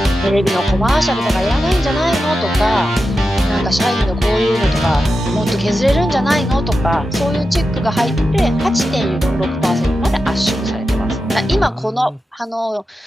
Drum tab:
CC |----------------|----------------|----------------|x---------------|
HH |x---x---x---x---|x---x---x---x---|x---x---x-------|----x---x---x---|
SD |----o------oo---|----o-------o---|----o------o-o--|----o-------o---|
T1 |----------------|----------------|------------o---|----------------|
T2 |----------------|----------------|--------------o-|----------------|
BD |o-----o-o---o-o-|o-------o---o-o-|o-----o-o---o--o|o-------o-----o-|

CC |----------------|----------------|----------------|
HH |x---x---x---x---|x---x---x---x---|x---x---x---x---|
SD |----o-------o---|--o-o-------oo--|--o-o-------o---|
T1 |----------------|----------------|----------------|
T2 |----------------|----------------|----------------|
BD |o-------o-----o-|o-------o-----o-|o-------o-----o-|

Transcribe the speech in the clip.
テレビのコマーシャルとかいらないんじゃないのとか、うん。なんか社員のこういうのとか、もっと削れるんじゃないのとか、うん。そういうチェックが入って8.46%まで圧縮されてます。今この、あの、